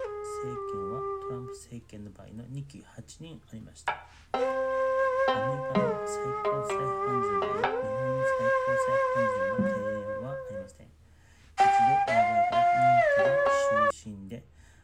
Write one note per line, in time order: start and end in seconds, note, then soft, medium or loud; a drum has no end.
0.05 0.57 G#4 medium
0.56 1.50 G4 medium
3.88 taiko rim soft
4.34 5.24 C4 medium
4.34 5.73 C5 medium
5.28 5.72 C4 medium
5.75 6.42 G#3 medium
5.75 6.72 G#4 medium
5.75 taiko high soft
6.45 6.67 G#3 medium
6.70 7.37 G3 medium
6.70 7.64 G4 medium
7.42 7.63 G#3 medium
7.63 10.56 C4 medium
7.63 10.60 C5 medium
7.63 taiko rim soft
9.59 taiko high medium
11.59 12.03 G4 medium
11.59 12.03 G5 loud
12.07 12.51 F4 medium
12.07 12.51 F5 medium
12.52 13.14 F4 medium
12.52 13.14 F5 loud
13.14 13.46 C#5 loud
13.19 13.24 G4 medium
13.25 13.46 F4 medium
13.46 13.90 C#4 medium
13.46 13.90 C#5 medium